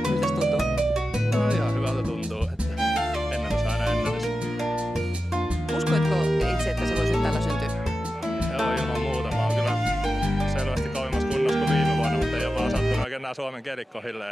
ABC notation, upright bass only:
X:1
M:4/4
L:1/8
Q:1/4=165
K:Aphr
V:1 name="Upright bass" clef=bass
E,,3 =B,,,3 A,,,2- | A,,,3 E,,2 E,, D,,2- | [K:Dphr] D,,3 A,,,3 B,,,2- | B,,,3 F,,3 E,,2- |
E,,3 B,,,3 A,,,2- | A,,,3 =E,,3 D,,2- | D,,3 A,,,3 G,,,2- | G,,,3 D,,2 D,, E,,2- |
E,,3 B,,,3 A,,,2 |]